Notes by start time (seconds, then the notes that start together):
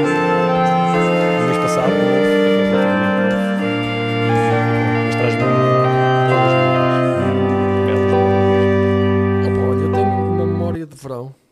0.04 F3 C4 A4 A5
0.50 G5
0.93 C4 D#4 F4 A4 F5
1.38 D#5
1.83 G3 D4 A#4 B4 D5
2.72 A#3 C4 D4 A#4 C5
3.17 A#3
3.61 A#2 D4 A#4 F5
4.29 G#5
4.50 A#3 D4 D5 G5
4.95 F5
5.40 C3 C4 G4 D#5
5.85 G5
6.29 G4 C5 F5
6.35 F4
6.74 D#5
7.20 G2 B3 G4 D5
8.12 G4 B4
9.93 G4 B4